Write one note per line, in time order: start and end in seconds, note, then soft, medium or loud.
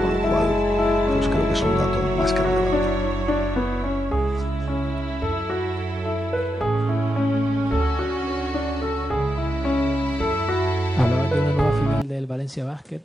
0.00 1.59 F#1 medium
0.00 4.09 F#3 medium
0.00 1.65 G#3 loud
0.00 4.09 E4 medium
0.00 0.21 F#4 medium
0.00 1.59 A5 medium
0.24 0.72 E4 medium
0.79 1.03 E4 medium
1.07 1.31 C#4 medium
1.35 1.59 E4 medium
1.62 4.08 F#1 medium
1.62 3.84 F#3 loud
1.62 2.11 A4 medium
1.62 4.09 C#5 medium
2.18 2.42 E4 medium
2.45 2.69 F#4 medium
2.73 3.21 D4 medium
3.28 3.53 D4 medium
3.56 3.80 B3 medium
3.84 4.08 C#4 medium
4.11 5.20 C#2 medium
4.11 5.22 C#3 medium
4.11 5.22 G#3 medium
4.11 6.59 E4 medium
4.11 4.36 G#4 medium
4.39 4.64 E4 medium
4.68 5.16 C#4 medium
5.22 6.58 F#2 medium
5.22 6.60 F#3 medium
5.22 5.46 A4 medium
5.22 6.60 A4 medium
5.50 5.98 F#4 medium
6.05 6.30 E4 medium
6.33 6.57 B4 medium
6.61 7.70 A1 medium
6.61 7.71 G#3 medium
6.61 7.71 A3 medium
6.61 9.08 C#4 medium
6.61 6.85 G#4 medium
6.89 7.13 E4 medium
7.16 7.65 C#4 medium
7.71 9.08 D2 medium
7.71 9.09 D3 medium
7.71 9.09 F#4 medium
7.71 7.96 A4 medium
7.99 8.48 F#4 medium
8.54 8.79 D4 medium
8.82 9.06 A4 medium
9.10 10.19 C#2 medium
9.10 10.20 C#3 medium
9.10 10.20 G#3 medium
9.10 11.58 E4 medium
9.10 9.35 G#4 medium
9.38 9.62 E4 medium
9.65 10.14 C#4 medium
10.20 11.57 F#2 medium
10.20 11.59 F#3 medium
10.20 10.45 A4 medium
10.20 11.59 A4 medium
10.48 10.97 F#4 medium
11.03 11.28 E4 medium
11.31 11.56 B4 medium
11.59 12.02 A1 medium
11.59 12.02 G#3 medium
11.59 12.02 A3 medium
11.59 12.02 C#4 medium
11.59 11.84 G#4 medium
11.86 12.02 E4 medium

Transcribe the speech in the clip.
Con lo cual, pues creo que es un dato más que relevante. Hablabas de una nueva final del Valencia Basket.